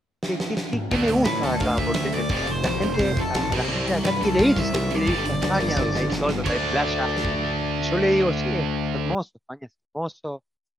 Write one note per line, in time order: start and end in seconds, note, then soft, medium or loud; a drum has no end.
0.23 snare medium
0.40 snare medium
0.57 snare medium
0.73 mid tom loud
0.91 1.24 D2 medium
0.91 1.05 D3 medium
0.91 1.06 A3 loud
0.91 1.08 D4 loud
0.91 kick loud
0.91 open hi-hat medium
1.07 1.23 D3 medium
1.07 1.23 A3 medium
1.07 open hi-hat medium
1.25 1.42 A2 loud
1.25 1.41 D3 medium
1.25 1.41 A3 medium
1.25 1.43 B4 medium
1.25 snare loud
1.25 open hi-hat medium
1.42 1.60 D2 medium
1.42 1.58 D3 medium
1.42 1.59 A3 medium
1.42 1.61 A4 medium
1.42 open hi-hat medium
1.60 1.94 D2 medium
1.60 1.77 D3 medium
1.60 1.77 A3 medium
1.60 1.78 F5 loud
1.60 kick loud
1.60 open hi-hat medium
1.77 1.94 D3 medium
1.77 1.94 A3 medium
1.77 2.14 E5 loud
1.77 kick loud
1.77 open hi-hat medium
1.94 2.29 D2 medium
1.94 2.12 D3 medium
1.94 2.12 A3 medium
1.94 snare loud
1.94 open hi-hat medium
2.12 2.29 D3 medium
2.12 2.29 A3 medium
2.12 2.31 D5 medium
2.12 open hi-hat medium
2.29 2.63 F1 medium
2.29 2.47 F2 medium
2.29 2.47 C3 loud
2.29 2.47 F3 loud
2.29 2.51 D5 loud
2.29 kick loud
2.29 open hi-hat medium
2.47 2.64 F2 medium
2.47 2.64 C3 medium
2.47 open hi-hat medium
2.51 2.93 C5 loud
2.64 2.81 C2 loud
2.64 2.81 F2 medium
2.64 2.81 C3 medium
2.64 snare loud
2.64 open hi-hat medium
2.82 2.99 F1 medium
2.82 2.98 F2 medium
2.82 2.98 C3 medium
2.82 open hi-hat medium
2.94 3.19 C5 loud
2.99 3.33 F1 medium
2.99 3.15 F2 medium
2.99 3.15 C3 medium
2.99 kick loud
2.99 open hi-hat medium
3.16 3.32 F2 medium
3.16 3.32 C3 medium
3.16 3.51 A4 medium
3.16 kick loud
3.16 open hi-hat medium
3.34 3.51 B1 medium
3.34 3.50 F2 medium
3.34 3.50 C3 medium
3.34 snare loud
3.34 open hi-hat medium
3.52 3.67 C2 medium
3.52 3.68 C3 loud
3.52 3.68 G3 medium
3.52 3.69 C4 loud
3.52 kick loud
3.52 crash loud
3.68 4.02 C2 loud
3.68 3.85 C3 medium
3.68 3.85 G3 loud
3.68 3.86 C4 loud
3.86 4.02 C3 medium
3.86 4.02 G3 medium
3.86 open hi-hat medium
4.03 4.21 G2 loud
4.03 4.19 C3 medium
4.03 4.19 G3 medium
4.03 4.23 B4 medium
4.03 snare loud
4.03 open hi-hat medium
4.21 4.38 C2 medium
4.21 4.37 C3 medium
4.21 4.37 G3 medium
4.21 4.40 A4 medium
4.21 open hi-hat medium
4.39 4.72 C2 medium
4.39 4.55 C3 medium
4.39 4.54 G3 medium
4.39 4.58 F5 loud
4.39 kick loud
4.39 open hi-hat medium
4.56 4.71 C3 medium
4.56 4.72 G3 medium
4.56 4.93 E5 loud
4.56 kick medium
4.56 open hi-hat medium
4.72 5.06 C2 loud
4.72 4.88 C3 medium
4.72 4.89 G3 medium
4.72 snare loud
4.72 open hi-hat medium
4.90 5.06 C3 medium
4.90 5.06 G3 medium
4.90 open hi-hat medium
4.95 6.10 D5 loud
5.06 5.41 G1 loud
5.06 5.23 G2 medium
5.06 5.23 D3 loud
5.06 5.24 G3 loud
5.06 kick loud
5.06 open hi-hat medium
5.24 5.40 G2 medium
5.24 5.40 D3 medium
5.24 open hi-hat medium
5.42 5.58 D2 loud
5.42 5.57 G2 medium
5.42 5.58 D3 medium
5.42 snare loud
5.42 open hi-hat medium
5.59 5.76 G1 medium
5.59 5.75 G2 medium
5.59 5.75 D3 medium
5.59 open hi-hat medium
5.76 6.10 G1 medium
5.76 5.92 G2 medium
5.76 5.93 D3 medium
5.76 kick loud
5.76 snare medium
5.93 6.10 G2 medium
5.93 6.10 D3 medium
5.93 snare medium
6.11 6.45 G1 loud
6.11 6.27 G2 medium
6.11 6.27 D3 medium
6.11 snare medium
6.29 6.45 G2 medium
6.29 6.44 D3 medium
6.29 snare medium
6.46 9.15 D2 medium
6.46 9.15 D3 loud
6.46 9.15 A3 loud
6.46 9.15 D4 loud
6.46 9.15 D5 medium
6.46 kick medium
6.46 crash medium
7.17 snare medium
7.25 kick medium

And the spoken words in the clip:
¿Qué, qué, qué, me gusta acá? Porque la gente, la gente de acá quiere irse, quiere irse a España, donde hay sol, donde hay playa. Y yo le digo, sí, es hermoso, España es hermoso,